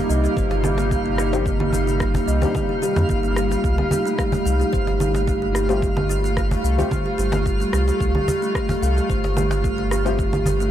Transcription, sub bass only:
0.09 C2
0.37 G1
2.27 C2
2.96 F2
3.09 G1
3.64 C2
4.45 C2
4.73 G1
6.64 C2
7.18 G1
7.73 C2
8.00 C2
8.82 C2
9.10 G1

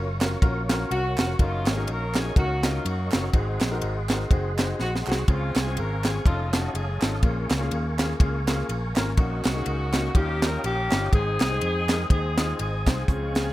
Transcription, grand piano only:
0.21 C#4 F4 F#4 A#4
0.42 C#4 F4 F#4 A#4
0.69 C#4 F4 F#4 A#4
1.18 C#4 F4 F#4 A#4
1.39 C#4 D#4 F#4 A#4
1.77 C#4 D#4 F#4 A#4
2.15 C#4 D#4 F#4 A#4
2.36 C#4 D#4 F#4 A#4
2.63 C#4 D#4 F#4 A#4
3.12 C#4 D#4 F#4 A#4
3.33 G#2 C4 D#4 F#4 G#4
3.71 C4 D#4 F#4 A#4
4.09 C4 D#4 F#4 A#4
4.31 C4 D#4 F#4 G#4
4.58 C4 D#4 F#4 G#4
5.07 C4 D#4 F#4 G#4
5.28 C#3 C4 C#4 F4 G#4
5.66 C4 C#4 F4 G#4
6.04 C4 C#4 F4 G#4
6.26 C#4 D#4 F4 A4
6.53 C#4 D#4 F4 A5
7.01 C#4 D#4 F4 A4
7.23 A#2 A#3 C#4 F4 G#4
7.61 A#3 C#4 F4 G#4
7.99 A#3 C#4 F4 G#4
8.20 A#3 C#4 F4 G#4
8.48 A#3 C#4 F4 G#4
8.96 A#3 C#4 F4 A#4
9.18 A#2 A#3 C#4 D#4 F#4
9.55 A#3 C#4 D#4 G#4
9.93 A#3 C#4 D#4 F#4
10.15 D#3 G3 C#4 D#4 F4
10.43 G3 C#4 D#4 F4
10.92 G3 C#4 D#4 F4
11.13 G#2 G#3 C4 D#4 G#4
11.51 G#3 C4 D#4 G#4
11.89 G#3 C4 D#4 A#4
12.10 G#3 C4 D#4 G#4
12.38 G#3 C4 D#4 F4
12.87 G#3 C4 D#4 G#4
13.09 C#3 C4 C#4 F4 G#4
13.36 C4 C#4 F4 G#4

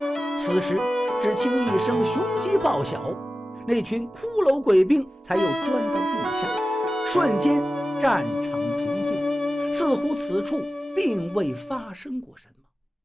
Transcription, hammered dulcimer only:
Already playing: D4 E4 F#4
0.17 E4
0.48 D4
0.62 D4
0.78 B3
1.09 A3
1.40 B3
1.69 A3
2.61 D4
5.33 E4
5.62 D4
5.93 E4
6.24 F#4
6.47 B4
6.54 A4
6.83 F#4
7.14 D4

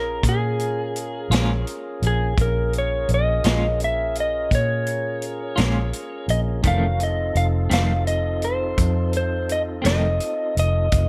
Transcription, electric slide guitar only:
Already playing: A#4
0.29 G#4
2.07 G#4
2.42 A#4
2.78 C#5
3.14 D#5
3.84 E5
4.20 D#5
4.55 C#5
6.30 D#5
6.67 F5
7.03 D#5
7.37 F5
7.73 F5
8.07 D#5
8.44 C5
9.17 C5
9.52 D#5
9.86 D#5
10.59 D#5

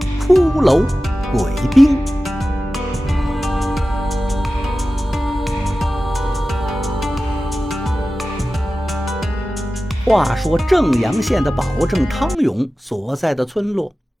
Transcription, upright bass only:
0.02 G1
0.36 F1
1.04 G1
1.57 F1
2.93 G1
3.77 G1
5.47 G1
5.81 F1
6.49 G1
7.02 F1
8.39 B1
8.54 D2
9.22 G1
10.93 G1
11.27 F1
11.95 G1

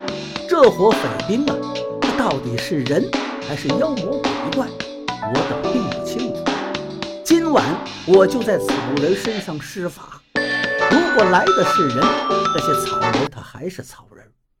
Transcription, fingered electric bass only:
0.08 D2
0.64 E2
1.20 A1
1.48 B1
1.90 A1
2.31 A1
2.87 B1
3.42 A1
3.70 B1
4.12 A1
4.53 A1
5.09 B1
5.64 E2
6.34 E2
6.75 D2
7.31 D2
7.86 G1
8.14 A1
8.57 A1
8.97 A1
10.36 B1
10.79 A1
11.19 A1
11.75 B1
12.31 E2
13.01 E2

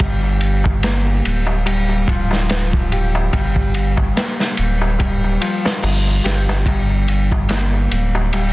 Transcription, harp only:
Already playing: A#3 G4
0.01 G3
0.83 A#3
1.66 G3
2.08 F3
2.92 G4
3.33 G3
4.16 A#3
4.98 G3
5.41 F3
6.24 G4
6.66 G3
7.49 A#3
8.33 G3

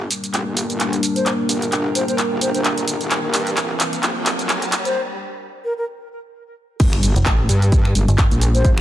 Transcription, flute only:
1.16 C5
1.95 C5
2.08 C5
2.41 C5
2.54 C5
4.85 C5
5.64 A#4
5.78 A#4
8.55 C5

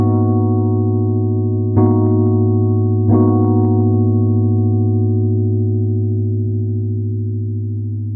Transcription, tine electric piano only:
Already playing: G#2 A#3 B3 D#4 F#4
1.76 G#2 A#3 B3 D#4 F#4
3.08 G#2 A#3 B3
3.12 D#4 F#4

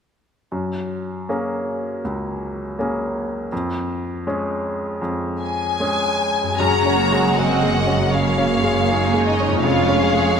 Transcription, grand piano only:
0.52 F#2
1.29 A#3 C#4 G#4
2.04 C#2
2.79 A#3 C#4 G#4
3.52 F2
4.27 G#3 C#4 G#4
5.01 F2
5.80 G#3 C#4 G#4
6.59 F#2
6.86 C#4
7.12 G#3
7.37 G#4
7.62 G#3
7.87 C#4
8.13 C#3
8.38 C#4
8.63 G#3
8.90 G#4
9.14 G#3
9.40 C#4
9.63 F2
9.89 C#4
10.14 G#3

